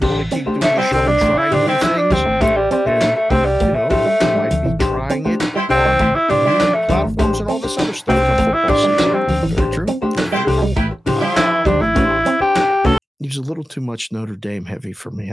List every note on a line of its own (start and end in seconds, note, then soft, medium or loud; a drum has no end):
0.01 0.27 A1 medium
0.01 0.19 D4 medium
0.01 0.19 G4 medium
0.01 0.20 C5 medium
0.01 kick medium
0.01 crash medium
0.01 muted conga soft
0.17 muted clean electric guitar stroke soft
0.31 0.40 C4 medium
0.31 muted hollow-body jazz guitar stroke soft
0.31 closed hi-hat medium
0.31 muted conga medium
0.46 0.55 A3 medium
0.46 0.61 D4 soft
0.46 0.60 G4 medium
0.46 0.60 C5 medium
0.46 muted fingered electric bass stroke soft
0.61 0.80 A3 loud
0.61 snare loud
0.61 clap medium
0.61 closed hi-hat medium
0.61 high conga medium
0.77 0.85 G3 medium
0.77 0.92 C4 medium
0.77 0.87 E4 medium
0.77 0.87 G4 medium
0.77 0.86 C5 loud
0.77 muted hollow-body jazz guitar stroke soft
0.91 1.17 C2 medium
0.91 1.09 C4 loud
0.91 1.08 D4 medium
0.91 1.06 G4 medium
0.91 1.05 C5 medium
0.91 muted clean electric guitar stroke soft
0.91 open hi-hat medium
1.06 1.15 G3 medium
1.06 1.39 D4 loud
1.06 muted hollow-body jazz guitar stroke soft
1.21 1.34 A1 loud
1.21 1.30 A3 loud
1.21 1.32 E4 medium
1.21 1.32 G4 medium
1.21 1.32 C5 medium
1.21 kick medium
1.21 closed hi-hat medium
1.21 muted conga soft
1.36 1.55 E4 loud
1.36 muted hollow-body jazz guitar stroke soft
1.50 1.64 A2 loud
1.50 1.68 D4 medium
1.50 1.67 D4 medium
1.50 1.66 G4 medium
1.50 1.64 C5 medium
1.50 muted clean electric guitar stroke soft
1.50 open hi-hat medium
1.50 muted conga medium
1.50 low conga medium
1.66 1.75 G3 medium
1.66 1.84 C4 medium
1.66 1.86 E4 medium
1.66 1.86 G4 medium
1.66 1.86 C5 loud
1.66 muted hollow-body jazz guitar stroke medium
1.81 1.99 E4 medium
1.81 muted hollow-body jazz guitar stroke soft
1.81 muted clean electric guitar stroke soft
1.81 snare loud
1.81 clap medium
1.81 closed hi-hat medium
1.81 high conga medium
1.95 2.13 D4 medium
1.95 muted hollow-body jazz guitar stroke soft
2.10 2.23 D2 medium
2.10 2.20 G3 medium
2.10 2.43 C4 medium
2.10 2.28 D4 medium
2.10 2.26 G4 medium
2.10 2.24 C5 medium
2.10 kick medium
2.10 closed hi-hat medium
2.10 high conga medium
2.26 2.41 G#1 medium
2.26 2.35 A3 medium
2.26 muted hollow-body jazz guitar stroke soft
2.41 2.66 A1 medium
2.41 2.49 A3 medium
2.41 2.58 A3 medium
2.41 2.58 D4 medium
2.41 2.59 G4 medium
2.41 2.59 C5 loud
2.41 kick loud
2.41 closed hi-hat medium
2.41 muted conga medium
2.56 2.71 G3 medium
2.56 muted clean electric guitar stroke soft
2.71 2.88 G3 medium
2.71 2.80 C4 medium
2.71 muted hollow-body jazz guitar stroke soft
2.71 closed hi-hat medium
2.71 muted conga soft
2.86 3.15 A3 medium
2.86 3.00 D4 soft
2.86 3.00 G4 medium
2.86 2.99 C5 medium
2.86 muted fingered electric bass stroke soft
3.01 snare medium
3.01 clap medium
3.01 closed hi-hat medium
3.01 high conga medium
3.16 3.32 A3 medium
3.16 muted hollow-body jazz guitar stroke medium
3.30 3.56 C2 medium
3.30 3.39 A3 medium
3.30 3.47 C4 medium
3.30 3.48 D4 medium
3.30 3.46 G4 medium
3.30 3.45 C5 medium
3.30 kick medium
3.30 open hi-hat medium
3.45 3.77 G3 medium
3.45 muted hollow-body jazz guitar stroke soft
3.60 3.73 A1 loud
3.60 3.69 A3 medium
3.60 kick medium
3.60 closed hi-hat medium
3.60 muted conga soft
3.75 3.89 A3 medium
3.75 muted hollow-body jazz guitar stroke medium
3.90 4.03 A2 loud
3.90 4.76 A3 medium
3.90 4.07 D4 medium
3.90 4.05 G4 medium
3.90 4.04 C5 medium
3.90 muted clean electric guitar stroke soft
3.90 kick medium
3.90 open hi-hat medium
3.90 muted conga soft
4.05 4.14 G3 medium
4.05 muted hollow-body jazz guitar stroke medium
4.20 4.48 D4 medium
4.20 4.48 G4 medium
4.20 4.49 C5 loud
4.20 snare loud
4.20 clap medium
4.20 closed hi-hat medium
4.20 high conga medium
4.35 4.44 G3 medium
4.50 4.63 D2 medium
4.50 muted hollow-body jazz guitar stroke soft
4.50 muted clean electric guitar stroke soft
4.50 closed hi-hat medium
4.50 high conga medium
4.64 4.80 G#1 medium
4.64 4.74 E3 medium
4.64 muted hollow-body jazz guitar stroke soft
4.79 5.06 A1 loud
4.79 4.97 D4 medium
4.79 4.97 G4 loud
4.79 4.98 C5 medium
4.79 kick loud
4.79 closed hi-hat medium
4.79 muted conga soft
4.96 muted clean electric guitar stroke soft
5.09 5.19 C4 medium
5.09 muted hollow-body jazz guitar stroke soft
5.09 closed hi-hat medium
5.09 muted conga medium
5.25 5.34 A3 medium
5.25 5.39 D4 soft
5.25 5.39 G4 soft
5.25 5.38 C5 medium
5.25 muted fingered electric bass stroke soft
5.40 snare loud
5.40 clap medium
5.40 closed hi-hat medium
5.40 high conga medium
5.54 5.64 G3 medium
5.54 5.65 E4 loud
5.54 5.65 G4 medium
5.54 5.65 C5 loud
5.54 muted hollow-body jazz guitar stroke medium
5.69 5.95 C2 medium
5.69 6.17 C4 loud
5.69 5.87 D4 medium
5.69 5.84 G4 medium
5.69 5.83 C5 medium
5.69 muted clean electric guitar stroke soft
5.69 open hi-hat medium
5.84 5.93 G3 medium
5.84 muted hollow-body jazz guitar stroke soft
5.99 6.12 A1 loud
5.99 6.08 A3 medium
5.99 6.09 E4 medium
5.99 6.09 G4 medium
5.99 6.09 C5 medium
5.99 kick medium
5.99 closed hi-hat medium
6.14 6.31 E4 medium
6.14 muted hollow-body jazz guitar stroke soft
6.28 6.43 A2 loud
6.28 6.46 D4 medium
6.28 6.76 D4 loud
6.28 6.44 G4 medium
6.28 6.43 C5 medium
6.28 muted clean electric guitar stroke soft
6.28 open hi-hat medium
6.28 muted conga soft
6.28 low conga medium
6.44 6.53 G3 medium
6.44 6.64 E4 medium
6.44 6.65 G4 medium
6.44 6.65 C5 medium
6.44 muted hollow-body jazz guitar stroke medium
6.59 muted hollow-body jazz guitar stroke soft
6.59 muted clean electric guitar stroke soft
6.59 snare loud
6.59 clap medium
6.59 closed hi-hat loud
6.59 high conga medium
6.74 7.04 A3 medium
6.74 muted hollow-body jazz guitar stroke soft
6.88 7.01 D2 loud
6.88 6.98 G3 medium
6.88 7.06 D4 medium
6.88 7.04 G4 medium
6.88 7.03 C5 medium
6.88 kick medium
6.88 closed hi-hat medium
6.88 high conga medium
7.04 7.19 G#1 medium
7.04 7.12 A3 medium
7.04 muted hollow-body jazz guitar stroke soft
7.19 7.44 A1 medium
7.19 7.27 A3 medium
7.19 7.36 D4 medium
7.19 7.36 G4 medium
7.19 7.37 C5 medium
7.19 kick loud
7.19 closed hi-hat medium
7.19 muted conga soft
7.34 muted clean electric guitar stroke soft
7.48 7.57 C4 medium
7.48 muted hollow-body jazz guitar stroke soft
7.48 open hi-hat medium
7.48 muted conga soft
7.63 7.77 D4 soft
7.63 7.77 G4 soft
7.63 7.77 C5 medium
7.63 muted fingered electric bass stroke soft
7.78 snare loud
7.78 clap medium
7.78 closed hi-hat medium
7.78 high conga medium
7.93 muted hollow-body jazz guitar stroke soft
8.08 8.34 C2 medium
8.08 8.17 A3 medium
8.08 8.55 C4 loud
8.08 8.28 D4 medium
8.08 8.23 G4 medium
8.08 8.22 C5 loud
8.08 open hi-hat medium
8.23 muted hollow-body jazz guitar stroke soft
8.38 8.51 A1 loud
8.38 8.47 A3 medium
8.38 kick medium
8.38 closed hi-hat medium
8.38 muted conga soft
8.53 8.70 E4 medium
8.53 muted hollow-body jazz guitar stroke soft
8.68 8.81 A2 loud
8.68 8.85 D4 medium
8.68 9.15 D4 loud
8.68 8.82 G4 loud
8.68 8.81 C5 medium
8.68 muted clean electric guitar stroke soft
8.68 kick medium
8.68 open hi-hat medium
8.68 muted conga medium
8.82 8.92 G3 medium
8.82 muted hollow-body jazz guitar stroke medium
8.97 9.09 C#4 medium
8.97 9.10 F#4 medium
8.97 9.09 B4 loud
8.97 snare loud
8.97 clap medium
8.97 closed hi-hat medium
8.97 high conga medium
9.09 9.25 D4 medium
9.09 9.25 G4 medium
9.09 9.26 C5 loud
9.14 9.22 G3 medium
9.14 9.43 C4 medium
9.27 9.40 D2 loud
9.27 muted hollow-body jazz guitar stroke soft
9.27 muted clean electric guitar stroke soft
9.27 open hi-hat medium
9.27 high conga medium
9.42 9.58 G#1 medium
9.42 9.51 E3 medium
9.42 muted hollow-body jazz guitar stroke soft
9.42 high conga medium
9.57 9.83 A1 medium
9.57 9.74 D4 medium
9.57 9.75 G4 medium
9.57 9.75 C5 medium
9.57 kick loud
9.57 closed hi-hat medium
9.57 muted conga medium
9.73 muted clean electric guitar stroke medium
9.87 9.96 C4 medium
9.87 muted hollow-body jazz guitar stroke soft
9.87 closed hi-hat medium
9.87 muted conga medium
10.02 10.11 A3 medium
10.02 10.16 D4 medium
10.02 10.16 G4 medium
10.02 10.15 C5 medium
10.02 muted fingered electric bass stroke soft
10.17 snare loud
10.17 clap medium
10.17 closed hi-hat medium
10.17 high conga medium
10.31 10.41 G3 medium
10.31 10.41 E4 medium
10.31 10.42 G4 loud
10.31 10.42 C5 loud
10.31 muted hollow-body jazz guitar stroke medium
10.46 10.72 C2 medium
10.46 10.64 D4 medium
10.46 10.62 G4 medium
10.46 10.61 C5 medium
10.46 muted clean electric guitar stroke soft
10.46 open hi-hat medium
10.62 10.71 G3 medium
10.62 muted hollow-body jazz guitar stroke soft
10.76 10.89 A1 loud
10.76 10.85 A3 medium
10.76 10.86 E4 medium
10.76 10.86 G4 medium
10.76 10.86 B4 medium
10.76 kick medium
10.76 closed hi-hat medium
10.91 muted hollow-body jazz guitar stroke medium
11.06 11.19 A2 loud
11.06 11.23 D4 medium
11.06 11.21 G4 medium
11.06 11.20 C5 medium
11.06 muted clean electric guitar stroke soft
11.06 open hi-hat medium
11.06 muted conga medium
11.06 low conga medium
11.20 11.30 G3 medium
11.20 11.46 E4 loud
11.20 11.46 G4 medium
11.20 11.46 C5 loud
11.20 muted hollow-body jazz guitar stroke soft
11.36 11.68 E4 medium
11.36 muted clean electric guitar stroke soft
11.36 muted hollow-body jazz guitar stroke soft
11.36 snare loud
11.36 clap medium
11.36 closed hi-hat medium
11.36 high conga medium
11.51 muted hollow-body jazz guitar stroke soft
11.65 11.78 D2 medium
11.65 11.74 G3 medium
11.65 11.83 D4 medium
11.65 11.81 G4 medium
11.65 11.80 C5 medium
11.65 kick medium
11.65 closed hi-hat medium
11.65 high conga medium
11.80 11.96 G#1 medium
11.80 11.89 A3 medium
11.80 12.41 E4 loud
11.80 muted hollow-body jazz guitar stroke soft
11.95 12.21 A1 medium
11.95 12.04 A3 medium
11.95 12.15 D4 medium
11.95 12.16 G4 medium
11.95 12.16 C5 medium
11.95 kick loud
11.95 closed hi-hat medium
11.95 muted conga medium
12.11 muted clean electric guitar stroke soft
12.25 12.34 C4 medium
12.25 muted hollow-body jazz guitar stroke soft
12.25 closed hi-hat medium
12.25 muted conga soft
12.40 12.55 D4 medium
12.40 12.54 G4 medium
12.40 12.87 G4 loud
12.40 12.54 C5 medium
12.40 muted fingered electric bass stroke soft
12.55 snare loud
12.55 clap medium
12.55 closed hi-hat medium
12.55 high conga medium
12.70 muted hollow-body jazz guitar stroke soft
12.84 12.98 C2 medium
12.84 12.94 A3 medium
12.84 12.98 D4 medium
12.84 12.98 G4 medium
12.84 12.98 A4 loud
12.84 12.98 C5 medium
12.84 kick loud
12.84 open hi-hat medium